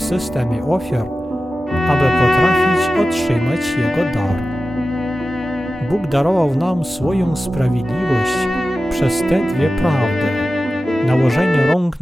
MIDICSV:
0, 0, Header, 1, 3, 480
1, 0, Start_track
1, 0, Key_signature, 2, "major"
1, 0, Tempo, 831025
1, 989, Time_signature, 3, 2, 24, 8
1, 1957, Tempo, 900901
1, 4357, Tempo, 872093
1, 4837, Tempo, 831025
1, 5797, Tempo, 881057
1, 6512, End_track
2, 0, Start_track
2, 0, Title_t, "Cello"
2, 0, Program_c, 0, 42
2, 0, Note_on_c, 0, 57, 55
2, 278, Note_off_c, 0, 57, 0
2, 985, Note_on_c, 0, 66, 82
2, 1705, Note_on_c, 0, 64, 59
2, 1714, Note_off_c, 0, 66, 0
2, 1949, Note_on_c, 0, 62, 62
2, 1958, Note_off_c, 0, 64, 0
2, 2417, Note_on_c, 0, 59, 50
2, 2425, Note_off_c, 0, 62, 0
2, 3639, Note_off_c, 0, 59, 0
2, 4352, Note_on_c, 0, 66, 53
2, 4831, Note_on_c, 0, 64, 59
2, 4840, Note_off_c, 0, 66, 0
2, 5308, Note_off_c, 0, 64, 0
2, 5312, Note_on_c, 0, 62, 66
2, 6025, Note_off_c, 0, 62, 0
2, 6037, Note_on_c, 0, 64, 56
2, 6279, Note_on_c, 0, 69, 71
2, 6287, Note_off_c, 0, 64, 0
2, 6512, Note_off_c, 0, 69, 0
2, 6512, End_track
3, 0, Start_track
3, 0, Title_t, "Grand piano"
3, 0, Program_c, 1, 0
3, 0, Control_c, 1, 64, 127
3, 0, Note_on_c, 1, 38, 44
3, 0, Note_on_c, 1, 59, 32
3, 0, Note_on_c, 1, 62, 34
3, 52, Note_on_c, 1, 66, 33
3, 112, Note_off_c, 1, 62, 0
3, 159, Note_on_c, 1, 62, 33
3, 235, Note_off_c, 1, 66, 0
3, 284, Note_off_c, 1, 59, 0
3, 284, Note_on_c, 1, 59, 34
3, 348, Note_off_c, 1, 62, 0
3, 408, Note_on_c, 1, 62, 36
3, 470, Note_off_c, 1, 59, 0
3, 521, Note_on_c, 1, 66, 41
3, 592, Note_off_c, 1, 62, 0
3, 636, Note_on_c, 1, 62, 33
3, 708, Note_off_c, 1, 66, 0
3, 755, Note_on_c, 1, 59, 37
3, 825, Note_off_c, 1, 62, 0
3, 874, Note_on_c, 1, 62, 38
3, 944, Note_off_c, 1, 59, 0
3, 971, Note_off_c, 1, 38, 0
3, 986, Note_on_c, 1, 40, 47
3, 991, Note_off_c, 1, 62, 0
3, 999, Control_c, 1, 64, 0
3, 1099, Control_c, 1, 64, 127
3, 1110, Note_on_c, 1, 62, 36
3, 1225, Note_on_c, 1, 59, 39
3, 1299, Note_off_c, 1, 62, 0
3, 1349, Note_on_c, 1, 62, 38
3, 1417, Note_off_c, 1, 59, 0
3, 1468, Note_on_c, 1, 64, 34
3, 1540, Note_off_c, 1, 62, 0
3, 1595, Note_on_c, 1, 62, 38
3, 1661, Note_off_c, 1, 64, 0
3, 1716, Note_on_c, 1, 59, 37
3, 1787, Note_off_c, 1, 62, 0
3, 1839, Note_on_c, 1, 62, 41
3, 1911, Note_off_c, 1, 59, 0
3, 1969, Note_on_c, 1, 64, 37
3, 2030, Note_off_c, 1, 62, 0
3, 2086, Note_on_c, 1, 62, 31
3, 2150, Note_off_c, 1, 64, 0
3, 2195, Note_on_c, 1, 59, 35
3, 2267, Note_off_c, 1, 62, 0
3, 2318, Note_on_c, 1, 62, 31
3, 2383, Note_off_c, 1, 59, 0
3, 2406, Note_off_c, 1, 40, 0
3, 2433, Note_off_c, 1, 62, 0
3, 2438, Control_c, 1, 64, 0
3, 2438, Note_on_c, 1, 33, 39
3, 2535, Control_c, 1, 64, 127
3, 2562, Note_on_c, 1, 62, 30
3, 2684, Note_on_c, 1, 59, 28
3, 2753, Note_off_c, 1, 62, 0
3, 2800, Note_on_c, 1, 62, 28
3, 2876, Note_off_c, 1, 59, 0
3, 2922, Note_on_c, 1, 64, 30
3, 2996, Note_off_c, 1, 62, 0
3, 3041, Note_on_c, 1, 62, 30
3, 3117, Note_off_c, 1, 64, 0
3, 3165, Note_on_c, 1, 59, 27
3, 3236, Note_off_c, 1, 62, 0
3, 3285, Note_on_c, 1, 62, 32
3, 3357, Note_off_c, 1, 59, 0
3, 3403, Note_on_c, 1, 64, 29
3, 3476, Note_off_c, 1, 62, 0
3, 3524, Note_on_c, 1, 62, 28
3, 3596, Note_off_c, 1, 64, 0
3, 3642, Note_on_c, 1, 59, 28
3, 3718, Note_off_c, 1, 62, 0
3, 3770, Note_on_c, 1, 62, 26
3, 3836, Note_off_c, 1, 59, 0
3, 3868, Note_off_c, 1, 33, 0
3, 3887, Note_off_c, 1, 62, 0
3, 3890, Note_on_c, 1, 35, 42
3, 3892, Control_c, 1, 64, 0
3, 3989, Control_c, 1, 64, 127
3, 4005, Note_on_c, 1, 59, 30
3, 4127, Note_on_c, 1, 54, 31
3, 4193, Note_off_c, 1, 59, 0
3, 4239, Note_on_c, 1, 59, 32
3, 4312, Note_off_c, 1, 54, 0
3, 4350, Note_on_c, 1, 62, 33
3, 4429, Note_off_c, 1, 59, 0
3, 4475, Note_on_c, 1, 59, 32
3, 4546, Note_off_c, 1, 62, 0
3, 4600, Note_on_c, 1, 54, 31
3, 4668, Note_off_c, 1, 59, 0
3, 4718, Note_on_c, 1, 59, 35
3, 4789, Note_off_c, 1, 54, 0
3, 4838, Note_on_c, 1, 62, 36
3, 4910, Note_off_c, 1, 59, 0
3, 4962, Note_on_c, 1, 59, 31
3, 5031, Note_off_c, 1, 62, 0
3, 5084, Note_on_c, 1, 54, 37
3, 5151, Note_off_c, 1, 59, 0
3, 5197, Note_on_c, 1, 59, 36
3, 5270, Note_off_c, 1, 54, 0
3, 5294, Note_off_c, 1, 35, 0
3, 5314, Note_off_c, 1, 59, 0
3, 5315, Note_on_c, 1, 43, 46
3, 5322, Control_c, 1, 64, 0
3, 5401, Control_c, 1, 64, 127
3, 5431, Note_on_c, 1, 59, 33
3, 5560, Note_on_c, 1, 57, 37
3, 5623, Note_off_c, 1, 59, 0
3, 5681, Note_on_c, 1, 59, 37
3, 5751, Note_off_c, 1, 57, 0
3, 5799, Note_on_c, 1, 62, 36
3, 5872, Note_off_c, 1, 59, 0
3, 5917, Note_on_c, 1, 59, 38
3, 5991, Note_off_c, 1, 62, 0
3, 6037, Note_on_c, 1, 57, 38
3, 6115, Note_off_c, 1, 59, 0
3, 6155, Note_on_c, 1, 59, 39
3, 6235, Note_off_c, 1, 57, 0
3, 6283, Note_on_c, 1, 62, 40
3, 6351, Note_off_c, 1, 59, 0
3, 6401, Note_on_c, 1, 59, 39
3, 6470, Note_off_c, 1, 62, 0
3, 6512, Note_off_c, 1, 43, 0
3, 6512, Note_off_c, 1, 59, 0
3, 6512, End_track
0, 0, End_of_file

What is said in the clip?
systemie ofiar, aby potrafić otrzymać Jego dar. Bóg darował nam swoją sprawiedliwość przez te dwie prawdy nałożenie rąk